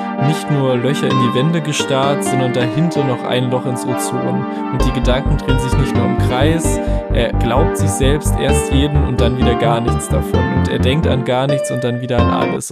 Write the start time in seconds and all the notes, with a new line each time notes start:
Already playing: G3 A#3 D4 G4
0.18 G3 A#3 D4 G4
0.41 G3 A#3 D4 G4
0.64 G3 A#3 D4 G4
0.87 G3 A#3 D4 G4
1.10 G3 A3 D4 G4 C5
1.33 G3 A3 D4 G4
1.56 G3 A3 D4 G4
1.79 G3 A3 D4 G4 A#4
2.03 G3 A3 D4 G4
2.26 G3 A3 D4 F4 G4
2.49 G3 A3 D4 G4
2.60 D#4
2.72 G3 A3 D4 G4
2.95 G3 A3 D4 G4
3.18 G3 A3 D4 G4
3.41 G3 A3 D4 G4
3.64 G3 A3 D4 G4
3.87 G3 A3 D4 G4
4.10 G3 A3 D4 G4
4.33 G3 A3 D4 G4
4.56 G3 A3 D4 A4
4.79 G1 G3 A#3 D4 G4 C5
5.03 G1 G3 A#3 D4 G4
5.26 G1 G3 A#3 D4 A#4
5.49 G1 G3 A#3 D4 G4 A#4
5.72 G1 G3 A#3 D4 G4 A4
5.88 G4
5.95 G2 G3 A#3 D4 F4 A4
6.18 G1 G3 A#3 D4 G4
6.29 D#4
6.41 G1 G3 A#3 D4 G4
6.64 G1 G3 A#3 D4 G4
6.87 G1 G3 A#3 D4 G4
7.10 G1 G3 A#3 D4 G4
7.33 G1 G3 A#3 D4 G4
7.56 G1 G3 A#3 D4 G4
7.79 G2 G3 A#3 D4 G4
8.02 G1 G3 A#3 D4 G4
8.25 G1 G3 A#3 D4 G4
8.48 D2 G3 A3 D4 G4 A4
8.72 D2 G3 A3 D4 G4
8.95 D2 G3 A3 D4 G4
9.18 D2 G3 A3 D4 G4
9.41 D2 G3 A3 D4 F4 G4
9.64 D3 G3 A3 D4 G4
9.87 D2 G3 A3 D4 G4
10.10 D2 G3 A3 D4 G4
10.33 F2 F3 A3 C4 F4 A4
10.56 F2 F3 A3 C4 D4
10.79 F2 F3 A3 C4 F4
11.02 F2 F3 A3 C4 F4
11.49 D5
12.18 F2 F3 A3 C4 F4 C5
12.41 F3 A3 F4 A#4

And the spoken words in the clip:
nicht nur Löcher in die Wände gestarrt, sondern dahinter noch ein Loch ins Ozon. Und die Gedanken drehen sich nicht nur im Kreis. Er glaubt sich selbst erst jeden und dann wieder gar nichts davon. Und er denkt an gar nichts und dann wieder an alles.